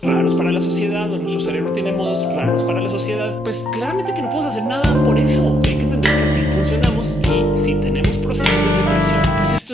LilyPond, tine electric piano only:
\new Staff \with { instrumentName = "Tine electric piano" } { \time 6/8 \key f \major \tempo 4. = 50 << { r4. g'16 a'16 c''16 d''16 e''16 f''16~ | f''16 r4 r16 bes''16 a''16 g''16 f''8 des''16~ | des''16 r2 r8. | r2 <d'' f''>8 g''16 f''16 | } \\ { <f c' e' g' a'>4. r4. | <bes, bes des' f' c''>4. r4. | <d a ees' fis' b' c''>4. <d a ees' fis' d''>4. | <g d' f' a' bes'>4. <f g d' a' bes'>4. | } >> }